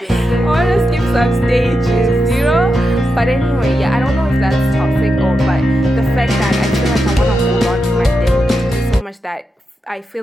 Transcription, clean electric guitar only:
0.10 A#2
0.32 A#3
0.54 F3
0.76 A#3
0.99 F3
1.21 C4
1.42 A#3
1.65 F3
1.86 A#2
2.09 A#3
2.31 F3
2.53 A#3
2.75 F3
2.97 C4
3.19 A#3
3.41 F3
3.63 C3
3.86 A#3
3.96 C4
4.08 G3
4.30 C4
4.52 G3
4.74 D#4
4.96 C4
5.18 G3
5.40 C3
5.62 C4
5.84 G3
6.06 A#3
6.18 C4
6.28 G3
6.50 D#4
6.72 A#3
6.83 C4
6.95 G3
7.17 A#2
7.39 F3
7.61 A#3
7.83 F3
8.05 A#3
8.27 F3
8.50 C4
8.72 A#3
8.94 A#2

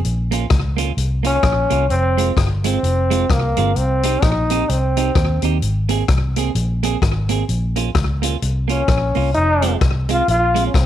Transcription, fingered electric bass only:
0.05 A#1
0.51 C#2
0.97 C2
1.44 A#1
1.71 C2
1.90 F1
2.37 G1
2.83 F1
3.29 C2
3.57 G1
3.76 C2
4.23 A#1
4.69 C2
5.16 D#2
5.43 D#2
5.62 G#1
6.09 C2
6.55 A#1
7.02 G#1
7.49 A#1
7.95 C#2
8.42 C2
8.88 A#1
9.16 C2
9.36 F1
9.81 C2
10.28 A#1
10.75 C2

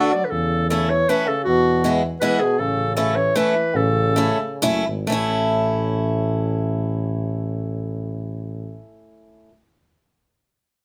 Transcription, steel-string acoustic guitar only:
Already playing: A3 D4 F#4
0.70 A3 C#4 E4
1.09 A3 C#4 E4
1.84 G#3 B3 E4
2.22 G#3 B3 E4
2.97 A3 C#4 E4
3.36 A3 C#4 E4
4.16 A3 C#4 E4
4.62 A3 C#4 E4
5.07 A3 C#4
5.12 E4

